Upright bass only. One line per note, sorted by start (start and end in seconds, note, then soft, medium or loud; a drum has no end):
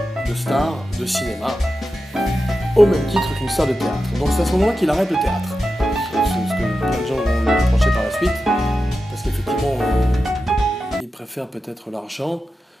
0.00 0.25 A2 medium
0.26 0.58 B2 medium
0.59 0.92 G2 medium
0.92 1.25 F#2 medium
1.26 1.59 E2 medium
1.59 1.92 D2 medium
1.93 2.25 C#2 medium
2.26 2.58 B1 loud
2.60 2.92 A#1 medium
2.93 3.25 A1 medium
3.26 3.58 G1 medium
3.59 3.92 A1 medium
3.92 4.25 B1 medium
4.26 4.58 C#2 medium
4.59 4.91 D2 medium
4.93 5.25 E2 medium
5.26 5.58 F#2 medium
5.59 5.79 A2 loud
5.80 muted upright bass stroke soft
5.92 6.24 E2 medium
6.25 6.58 F#2 loud
6.59 6.91 B1 medium
6.92 7.12 D#2 medium
7.13 muted upright bass stroke soft
7.25 7.58 C#2 medium
7.58 7.91 B1 loud
7.92 8.24 E2 medium
8.25 8.45 D2 loud
8.46 muted upright bass stroke soft
8.58 8.91 B1 medium
8.91 9.24 G#1 loud
9.25 9.45 F#1 medium
9.46 muted upright bass stroke soft
9.57 9.90 A1 loud
9.91 10.24 B1 medium
10.25 10.57 C#2 loud
10.58 10.90 E2 medium
10.90 11.00 F#2 medium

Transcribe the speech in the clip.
de star de cinéma, au même titre qu'une star de théâtre. Donc c'est à ce moment-là qu'il arrête le théâtre, ce, que plein de gens vont lui reprocher par la suite, parce qu'effectivement, euh, il préfère peut-être l'argent,